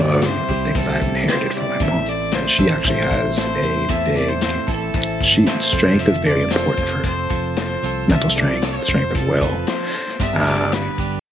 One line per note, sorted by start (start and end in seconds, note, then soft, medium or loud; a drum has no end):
0.00 0.38 G2 medium
0.00 0.47 C3 medium
0.00 0.48 G3 loud
0.00 0.22 C4 soft
0.00 0.50 C4 medium
0.00 0.23 E4 soft
0.00 0.49 E4 medium
0.00 0.23 G4 medium
0.00 0.48 G4 loud
0.00 0.27 D5 medium
0.21 0.48 G3 medium
0.21 0.49 C4 medium
0.21 0.50 E4 medium
0.21 0.47 G4 medium
0.21 snare loud
0.21 closed hi-hat medium
0.25 0.77 C5 loud
0.49 0.71 C2 medium
0.49 1.27 C3 medium
0.49 1.27 G3 medium
0.49 0.75 C4 soft
0.49 0.75 E4 soft
0.49 0.75 G4 soft
0.49 kick medium
0.49 closed hi-hat medium
0.75 0.98 C2 medium
0.75 1.28 C3 medium
0.75 1.25 G3 medium
0.75 1.28 C4 medium
0.75 1.29 E4 medium
0.75 1.29 G4 medium
0.75 1.25 A4 medium
0.75 kick loud
0.75 closed hi-hat medium
1.01 1.24 C2 medium
1.01 kick medium
1.01 closed hi-hat medium
1.26 1.79 C3 medium
1.26 1.53 G3 medium
1.26 1.54 C4 medium
1.26 1.55 E4 medium
1.26 1.53 C5 medium
1.26 snare loud
1.26 closed hi-hat medium
1.30 1.53 G4 medium
1.54 1.81 C4 soft
1.54 1.81 E4 soft
1.54 1.80 G4 soft
1.54 1.84 D5 medium
1.54 closed hi-hat medium
1.80 2.48 A1 loud
1.80 2.07 A2 medium
1.80 2.07 E3 medium
1.80 2.08 A3 medium
1.80 2.08 C4 medium
1.80 2.08 E4 medium
1.80 2.07 A4 medium
1.80 2.10 E5 loud
1.80 kick loud
1.80 closed hi-hat medium
2.06 2.34 E4 soft
2.06 2.33 A4 medium
2.06 2.36 D5 loud
2.06 closed hi-hat medium
2.10 2.31 A3 soft
2.10 2.33 C4 soft
2.31 2.59 A3 medium
2.31 2.60 C4 medium
2.31 2.60 E4 medium
2.31 2.85 C5 loud
2.31 snare loud
2.31 closed hi-hat medium
2.37 2.59 A4 medium
2.59 2.81 A1 medium
2.59 3.35 A2 medium
2.59 3.36 E3 medium
2.59 2.86 C4 soft
2.59 2.86 E4 soft
2.59 2.86 A4 soft
2.59 kick medium
2.59 closed hi-hat medium
2.64 2.85 A3 soft
2.84 3.07 A1 medium
2.84 3.38 A2 medium
2.84 3.38 E3 medium
2.84 3.37 A3 medium
2.84 3.38 C4 medium
2.84 3.38 E4 medium
2.84 3.40 A4 medium
2.84 3.34 C5 loud
2.84 kick loud
2.84 closed hi-hat medium
3.11 3.56 A1 medium
3.11 kick medium
3.11 closed hi-hat medium
3.36 3.87 A2 medium
3.36 3.87 E3 medium
3.36 3.90 A3 medium
3.36 3.90 C4 medium
3.36 3.89 E4 medium
3.36 3.91 C5 loud
3.36 snare loud
3.36 closed hi-hat medium
3.40 3.91 A4 medium
3.63 3.86 E2 medium
3.63 closed hi-hat medium
3.89 4.57 E2 medium
3.89 4.16 A2 medium
3.89 4.16 E3 medium
3.89 4.16 A3 medium
3.89 4.16 C4 medium
3.89 4.15 E4 medium
3.89 4.13 A4 medium
3.89 4.16 E5 loud
3.89 kick loud
3.89 closed hi-hat medium
4.15 4.40 A3 soft
4.15 4.41 C4 soft
4.15 4.42 E4 medium
4.15 4.42 A4 medium
4.15 4.30 D5 medium
4.15 closed hi-hat medium
4.28 4.70 C5 loud
4.41 4.95 A3 medium
4.41 4.95 C4 medium
4.41 4.94 E4 medium
4.41 4.96 A4 medium
4.41 snare loud
4.41 closed hi-hat medium
4.67 4.91 A1 medium
4.67 5.45 A2 medium
4.67 5.45 E3 medium
4.67 5.47 C4 medium
4.67 5.46 E4 medium
4.67 5.48 A4 medium
4.67 5.46 A4 medium
4.67 kick medium
4.67 closed hi-hat medium
4.94 5.17 A1 medium
4.94 5.47 A2 medium
4.94 5.47 E3 medium
4.94 5.45 A3 medium
4.94 5.47 C4 medium
4.94 5.47 E4 medium
4.94 5.49 A4 medium
4.94 kick loud
4.94 closed hi-hat medium
5.21 5.43 G1 medium
5.21 kick medium
5.21 closed hi-hat medium
5.46 5.71 A2 medium
5.46 5.72 E3 medium
5.46 5.73 A3 medium
5.46 5.73 C4 medium
5.46 5.72 E4 medium
5.46 5.71 A4 medium
5.46 6.01 C5 medium
5.46 snare loud
5.46 closed hi-hat medium
5.72 6.63 F1 medium
5.72 6.26 F3 medium
5.72 6.26 C4 medium
5.72 6.26 F4 medium
5.72 6.24 A4 medium
5.72 kick loud
5.72 closed hi-hat medium
5.99 6.26 E5 loud
5.99 closed hi-hat medium
6.25 6.53 F4 soft
6.25 6.52 A4 medium
6.25 6.54 D5 medium
6.25 closed hi-hat medium
6.29 6.51 C4 soft
6.50 6.78 F3 medium
6.50 6.79 C4 medium
6.50 6.79 F4 medium
6.50 7.05 C5 loud
6.50 snare loud
6.50 closed hi-hat medium
6.55 6.77 A4 medium
6.77 7.01 F1 medium
6.77 7.04 F4 soft
6.77 7.05 A4 soft
6.77 kick medium
6.77 closed hi-hat medium
6.81 7.03 C4 soft
7.03 7.27 F1 medium
7.03 7.55 F3 medium
7.03 7.57 C4 medium
7.03 7.57 F4 medium
7.03 7.58 A4 medium
7.03 7.54 C5 medium
7.03 kick loud
7.03 closed hi-hat medium
7.30 7.76 F1 medium
7.30 7.82 F3 medium
7.30 7.82 C4 medium
7.30 7.82 F4 medium
7.30 7.81 A4 medium
7.30 kick medium
7.30 closed hi-hat medium
7.56 8.08 F3 medium
7.56 8.09 C4 medium
7.56 8.10 F4 medium
7.56 8.11 A4 medium
7.56 8.07 C5 medium
7.56 snare loud
7.56 closed hi-hat medium
7.83 8.06 C2 medium
7.83 8.60 F3 medium
7.83 8.61 C4 medium
7.83 8.61 F4 loud
7.83 8.62 A4 loud
7.83 closed hi-hat medium
8.10 8.77 C2 medium
8.10 8.36 F3 medium
8.10 8.36 C4 medium
8.10 8.37 F4 medium
8.10 8.35 A4 medium
8.10 8.35 E5 loud
8.10 kick loud
8.10 closed hi-hat medium
8.36 8.62 C4 soft
8.36 8.63 F4 medium
8.36 8.62 A4 medium
8.36 8.65 D5 medium
8.36 closed hi-hat medium
8.62 9.14 F3 medium
8.62 9.15 C4 medium
8.62 9.16 F4 medium
8.62 9.16 A4 medium
8.62 9.17 C5 loud
8.62 snare loud
8.62 closed hi-hat medium
8.88 9.11 F1 medium
8.88 kick medium
8.88 closed hi-hat medium
9.15 9.37 F1 medium
9.15 9.66 F3 medium
9.15 9.67 C4 medium
9.15 9.67 F4 medium
9.15 9.41 A4 medium
9.15 9.68 A4 medium
9.15 kick loud
9.15 closed hi-hat medium
9.41 9.64 F1 medium
9.41 9.93 F3 medium
9.41 9.93 C4 medium
9.41 9.93 F4 medium
9.41 9.92 A4 medium
9.41 9.70 B4 medium
9.41 kick medium
9.41 closed hi-hat medium
9.67 9.93 F3 medium
9.67 9.94 C4 medium
9.67 9.94 F4 medium
9.67 9.93 A4 medium
9.67 10.20 C5 medium
9.67 snare loud
9.67 closed hi-hat medium
9.93 10.21 C4 soft
9.93 10.21 F4 soft
9.93 10.20 A4 medium
9.93 closed hi-hat medium
10.08 snare soft
10.19 10.87 G1 loud
10.19 10.45 G2 medium
10.19 10.46 D3 medium
10.19 10.46 G3 medium
10.19 10.47 B3 medium
10.19 10.46 D4 medium
10.19 10.45 G4 medium
10.19 10.45 E5 loud
10.19 kick loud
10.19 closed hi-hat medium
10.46 10.71 G3 soft
10.46 10.71 B3 soft
10.46 10.73 D4 medium
10.46 10.72 G4 medium
10.46 10.74 D5 medium
10.46 closed hi-hat medium
10.72 11.20 G3 medium
10.72 11.20 B3 medium
10.72 11.20 D4 medium
10.72 11.20 G4 medium
10.72 11.20 B4 medium
10.72 snare loud
10.72 closed hi-hat medium
10.98 11.20 G1 medium
10.98 11.20 G2 medium
10.98 11.20 D3 medium
10.98 11.20 G3 medium
10.98 11.20 B3 medium
10.98 11.20 D4 medium
10.98 11.20 G4 medium
10.98 kick medium
10.98 closed hi-hat medium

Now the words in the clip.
of the things I've inherited from my mom. And she actually has a big she strength is very important for her. Mental strength, strength of will. Um,